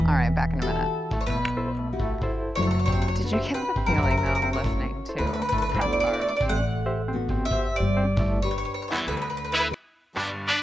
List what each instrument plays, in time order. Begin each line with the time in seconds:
Already playing: nylon-string guitar E3
0.00 upright bass E1
0.62 nylon-string guitar E4 F#4 G4, mandolin A4
1.21 mandolin C#5
1.26 upright bass B1, nylon-string guitar B2, mandolin B4
1.92 nylon-string guitar E4 F#4 G4
2.55 upright bass F#1, nylon-string guitar F#3, mandolin C#5
2.62 mandolin C#5
2.71 mandolin C#5
2.79 mandolin C#5
2.86 mandolin C#5
2.92 mandolin C#5
3.02 mandolin C#5
3.08 mandolin C#5
3.23 nylon-string guitar D4 F#4 B4
3.54 mandolin B4
3.86 upright bass F#1, nylon-string guitar F#3, mandolin A#4
3.94 mandolin A#4
4.03 mandolin A#4
4.11 mandolin A#4
4.18 mandolin A#4
4.26 mandolin A#4
4.35 mandolin A#4
4.42 mandolin A#4
4.53 nylon-string guitar C#4 F#4 A#4, mandolin C#5
5.18 upright bass D2, nylon-string guitar D3, mandolin B4
5.27 mandolin B4
5.34 mandolin B4
5.42 mandolin B4
5.49 mandolin B4
5.58 mandolin B4
5.69 mandolin B4
5.81 nylon-string guitar B3 D4, mandolin D5
5.86 nylon-string guitar F#4
5.93 mandolin D5
6.00 mandolin D5
6.07 mandolin D5
6.13 mandolin D5
6.21 mandolin D5
6.29 mandolin D5
6.36 mandolin D5
6.49 upright bass A1, nylon-string guitar A3, mandolin F#5
7.13 nylon-string guitar B3 D4 F#4
7.45 mandolin E5
7.76 nylon-string guitar G3, mandolin D5
7.80 upright bass G1
8.42 nylon-string guitar D4 G4 B4, mandolin C#5
8.51 mandolin C#5
8.58 mandolin C#5
8.65 mandolin C#5
8.74 mandolin C#5
8.82 mandolin C#5
8.88 mandolin C#5
8.94 mandolin C#5
9.07 upright bass D2, nylon-string guitar D3, mandolin B4
9.17 mandolin B4
9.22 mandolin B4
9.30 mandolin B4
9.37 mandolin B4
9.45 mandolin B4
9.52 mandolin B4
9.60 mandolin B4
9.71 nylon-string guitar D4 G4 B4